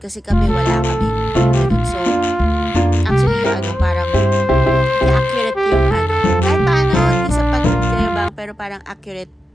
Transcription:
0.30 upright bass F1, trumpet F4, long guiro
0.48 upright bass C2, trumpet A4
0.65 upright piano A3 C4 F4, short guiro
0.84 trumpet A4, short guiro
1.00 upright bass A1, long guiro
1.35 upright bass C2, upright piano A3 C4 F4, short guiro
1.53 trumpet G4, short guiro
1.70 upright bass A#1, trumpet F4, long guiro
1.88 upright bass F2
2.05 upright piano A#3 D4 F4, short guiro
2.23 short guiro
2.39 upright bass D2, long guiro
2.74 upright bass F2, upright piano A#3 D4 F4, short guiro
2.92 short guiro
3.09 upright bass C2, trumpet G4, long guiro
3.26 upright bass G2, trumpet A#4
3.44 upright piano C4 E4 G4, trumpet A#4, short guiro
3.63 trumpet C5, short guiro
3.79 upright bass E2, long guiro
4.13 upright bass G2, upright piano C4 E4 G4, short guiro
4.32 short guiro
4.49 upright bass C2, upright piano C4 E4 G4, long guiro
4.66 upright bass C2, upright piano C4 E4 G4, long guiro
5.01 upright bass C2, upright piano C4 E4 G4, long guiro
5.55 trumpet G4
5.72 upright bass C2, upright piano C4 E4 G4, long guiro
5.89 upright bass F2, trumpet A4, high conga, long guiro
6.08 trumpet A4
6.24 upright bass F2, upright piano C4 F4 A4, high conga, short guiro
6.42 trumpet G4, short guiro
6.59 upright bass C2, high conga, long guiro
6.93 upright bass C2, upright piano C4 F4 A4, trumpet F4, high conga, short guiro
7.11 short guiro
7.29 upright bass A#1, trumpet D4, high conga, long guiro
7.63 upright bass A#1, upright piano D4 F4 A#4, trumpet F4, high conga, short guiro
7.82 short guiro
7.99 upright bass F2, high conga, long guiro

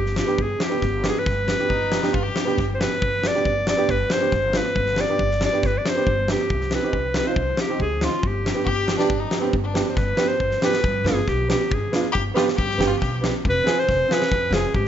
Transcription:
Already playing: upright bass G1, clarinet G4
0.06 snare
0.15 upright piano D4 F4, clarinet G4, snare
0.26 upright piano B3 D4 G4
0.38 upright bass G1, clarinet G#4, kick
0.58 upright piano D4 G4, snare
0.64 clarinet G4
0.69 upright piano B3 D4 G4
0.82 upright bass G1, kick, snare
1.03 upright piano B3 D4 G4, snare
1.08 clarinet G#4
1.19 clarinet B4
1.26 upright bass G1, kick, snare
1.47 upright piano D4 G4, snare
1.58 upright piano B3 D4 G4
1.68 upright bass G1, violin D#4, kick
1.91 upright piano D4 G4, snare
2.01 upright piano B3 D4 G4, snare
2.13 upright bass G1, violin F4, kick
2.23 violin G4
2.35 upright piano D4 G4, snare
2.45 upright piano B3 D4 G4, snare
2.58 upright bass G1, kick, snare
2.74 clarinet C5
2.79 upright piano B3 D4 G4, clarinet B4, snare
3.02 upright bass G1, kick
3.22 upright piano D4 G4, snare
3.28 clarinet D5
3.34 upright piano B3 D4 G4, snare
3.45 upright bass G1, kick
3.66 upright piano D4 G4, clarinet D5, snare
3.77 upright piano B3 D4 G4
3.88 upright bass G1, clarinet B4, kick, snare
4.10 upright piano D4 G4, clarinet C5, snare
4.20 upright piano B3 D4 G4
4.32 upright bass G1, kick, snare
4.53 upright piano B3 D4 F4, clarinet B4, snare
4.75 upright bass G1, kick
4.86 snare
4.96 upright piano D4 G4, snare
5.01 clarinet D5
5.09 upright piano B3 D4 G4
5.19 upright bass G1, kick
5.31 snare
5.41 upright piano D4 G4, snare
5.46 clarinet D5
5.52 upright piano B3 D4 G4
5.63 upright bass G1, clarinet B4, kick, snare
5.78 clarinet D5
5.84 upright piano D4 G4, snare
5.90 clarinet C5
5.95 upright piano B3 D4 G4, snare
6.07 upright bass G1, kick
6.28 upright piano B3 D4 G4, clarinet G4, snare
6.50 upright bass C2, kick
6.61 snare
6.71 upright piano D#4 G4, clarinet B4, snare
6.82 upright piano C4 D#4 G4
6.93 upright bass C2, kick
7.14 upright piano D#4 G4, clarinet B4, snare
7.25 upright piano C4 D#4 F4, clarinet C5
7.36 upright bass C2, kick
7.57 upright piano D#4 F4, clarinet G4, snare
7.68 upright piano C4 D#4 G4
7.79 upright bass D2, clarinet G#4, kick
8.01 upright piano C4 D#4 F4, clarinet F4, snare
8.23 upright bass G1, clarinet G4, kick
8.44 upright piano D4 G4, snare
8.54 upright piano B3 D4 G4
8.64 upright bass G1, violin G4, kick
8.86 upright piano D4 G4, snare
8.98 upright piano B3 D4 G4, violin D4, snare
9.09 upright bass G1, kick
9.20 violin D#4
9.30 upright piano D4 G4, snare
9.40 upright piano B3 D4 G4, violin C4
9.53 upright bass G1, kick
9.64 violin D4
9.74 upright piano B3 D4 G4, snare
9.89 clarinet C5
9.96 upright bass G1, clarinet B4, kick, snare
10.17 upright piano B3 D4 G4, snare
10.28 clarinet C5
10.39 upright bass G1, kick
10.51 snare
10.61 upright piano B3 D4 G4, clarinet B4, snare
10.73 snare
10.84 upright bass G2, kick
11.04 upright bass G1, upright piano B3 D4 F4, clarinet G#4, snare
11.28 upright bass B1, clarinet G4, kick, snare
11.48 upright piano B3 D4 G4, clarinet G4, snare
11.71 upright bass G1, clarinet G#4, kick
11.92 upright piano B3 D4 F4, snare
12.12 upright bass G1, violin G4, kick
12.34 upright piano B3 D4 G4, violin F4, snare
12.48 snare
12.56 upright bass G2, violin G4, kick
12.71 snare
12.78 upright bass G1, upright piano B3 D4 G4, snare
12.87 violin F4
12.99 upright bass B1, violin G4, kick, snare
13.21 upright piano B3 D4 G4, snare
13.45 upright bass F1, kick
13.50 clarinet B4
13.64 upright piano C4 F4 G#4, snare
13.79 clarinet C5
13.88 upright bass F1, kick, snare
14.08 upright piano C4 F4 G#4, clarinet B4, snare
14.22 snare
14.32 upright bass F2, kick
14.50 upright bass F1, upright piano C4 F4 G#4, clarinet G#4, snare
14.74 upright bass G#1, clarinet G4, kick

